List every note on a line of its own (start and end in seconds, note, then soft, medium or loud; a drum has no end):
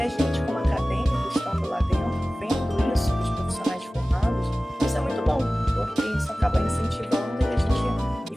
0.00 0.14 B3 medium
0.00 0.15 C#4 medium
0.00 0.18 E4 medium
0.00 0.15 G#4 medium
0.00 0.16 C#5 medium
0.00 0.51 G#5 loud
0.08 muted fingered electric bass stroke medium
0.19 0.42 D#2 medium
0.19 0.46 B3 loud
0.19 0.46 C#4 medium
0.19 0.47 E4 medium
0.19 0.47 G#4 medium
0.19 0.47 C#5 loud
0.19 snare loud
0.19 closed hi-hat medium
0.19 tambourine medium
0.47 1.55 B3 medium
0.47 1.55 C#4 medium
0.47 1.55 E4 medium
0.47 1.56 G#4 medium
0.47 1.56 C#5 medium
0.47 0.80 B5 loud
0.47 closed hi-hat medium
0.65 0.75 C#2 medium
0.65 kick medium
0.65 snare soft
0.77 1.00 B1 loud
0.77 1.06 C#6 loud
0.77 closed hi-hat medium
1.06 1.19 B1 medium
1.06 1.38 C#6 loud
1.06 kick medium
1.06 closed hi-hat medium
1.34 1.60 E6 loud
1.34 muted fingered electric bass stroke soft
1.34 snare loud
1.34 closed hi-hat loud
1.34 tambourine medium
1.53 1.62 E2 medium
1.58 1.67 C6 medium
1.64 1.95 C#6 loud
1.64 closed hi-hat medium
1.80 1.90 F#1 medium
1.80 kick loud
1.91 2.29 F1 loud
1.91 2.45 A3 medium
1.91 2.46 D#4 medium
1.91 2.46 F4 medium
1.91 2.46 G4 medium
1.91 2.47 C5 medium
1.91 2.80 C6 loud
1.91 kick loud
1.91 closed hi-hat medium
2.11 snare soft
2.22 closed hi-hat medium
2.40 muted fingered electric bass stroke medium
2.50 2.74 F1 loud
2.50 2.77 A3 medium
2.50 2.77 D#4 medium
2.50 2.77 F4 medium
2.50 2.77 G4 medium
2.50 2.78 C5 medium
2.50 snare loud
2.50 closed hi-hat medium
2.50 tambourine medium
2.78 3.85 A3 medium
2.78 3.86 D#4 medium
2.78 3.86 F4 medium
2.78 3.86 G4 medium
2.78 3.87 C5 loud
2.78 kick loud
2.78 closed hi-hat medium
2.95 3.05 G1 medium
2.95 kick medium
2.95 snare soft
3.07 3.31 A1 loud
3.07 3.51 D6 loud
3.07 kick medium
3.07 closed hi-hat medium
3.37 3.50 F1 loud
3.37 closed hi-hat medium
3.54 3.92 C6 medium
3.64 snare loud
3.64 closed hi-hat loud
3.64 tambourine medium
3.94 4.18 B1 medium
3.94 5.35 C6 medium
3.94 open hi-hat medium
4.11 kick medium
4.21 4.60 A#1 loud
4.21 4.76 A#3 medium
4.21 4.30 C4 medium
4.21 4.76 E4 medium
4.21 4.76 A4 medium
4.21 4.77 C5 medium
4.21 kick loud
4.21 closed hi-hat medium
4.28 4.79 D4 medium
4.41 snare soft
4.52 closed hi-hat medium
4.70 muted fingered electric bass stroke soft
4.79 5.04 C2 medium
4.79 5.07 A#3 medium
4.79 5.07 D4 medium
4.79 5.07 E4 medium
4.79 5.08 A4 medium
4.79 5.08 C5 loud
4.79 snare loud
4.79 closed hi-hat medium
4.79 tambourine medium
5.08 6.16 A#3 medium
5.08 6.16 D4 medium
5.08 6.16 E4 medium
5.08 6.17 A4 medium
5.08 6.17 C5 loud
5.08 closed hi-hat medium
5.26 5.36 A#1 medium
5.26 kick medium
5.26 snare soft
5.39 5.62 A1 loud
5.39 5.93 E6 loud
5.39 closed hi-hat medium
5.67 5.81 A1 medium
5.67 kick medium
5.67 closed hi-hat medium
5.96 6.24 F6 loud
5.96 muted fingered electric bass stroke medium
5.96 snare loud
5.96 closed hi-hat loud
5.96 tambourine medium
6.14 6.23 D2 medium
6.26 7.39 E6 loud
6.26 closed hi-hat medium
6.42 6.52 F1 medium
6.42 kick loud
6.53 6.91 E1 loud
6.53 7.07 B3 medium
6.53 7.07 D4 medium
6.53 7.07 E4 medium
6.53 7.08 G4 medium
6.53 6.62 C#5 medium
6.53 kick loud
6.53 closed hi-hat medium
6.62 7.11 D5 medium
6.73 snare soft
6.84 closed hi-hat medium
7.01 muted fingered electric bass stroke medium
7.11 7.38 B3 medium
7.11 7.38 D4 medium
7.11 7.39 E4 medium
7.11 7.39 G4 medium
7.11 7.39 D5 loud
7.11 snare loud
7.11 closed hi-hat medium
7.11 tambourine medium
7.41 7.69 B3 medium
7.41 7.69 D4 medium
7.41 7.69 E4 medium
7.41 7.69 G4 medium
7.41 7.70 B4 loud
7.41 muted fingered electric bass stroke soft
7.41 kick loud
7.41 closed hi-hat medium
7.57 7.70 E1 medium
7.57 kick loud
7.69 7.99 A1 loud
7.69 8.29 A3 medium
7.69 8.29 C#4 medium
7.69 8.29 E4 medium
7.69 8.29 G4 medium
7.69 8.29 B4 medium
7.69 7.97 C#6 loud
7.69 kick medium
7.69 closed hi-hat medium
7.99 8.12 B1 loud
7.99 8.25 B5 loud
7.99 closed hi-hat medium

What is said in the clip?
a gente, como acadêmico, estando lá dentro, vendo isso dos profissionais formados, isso é muito bom, porque isso acaba incentivando e a gente e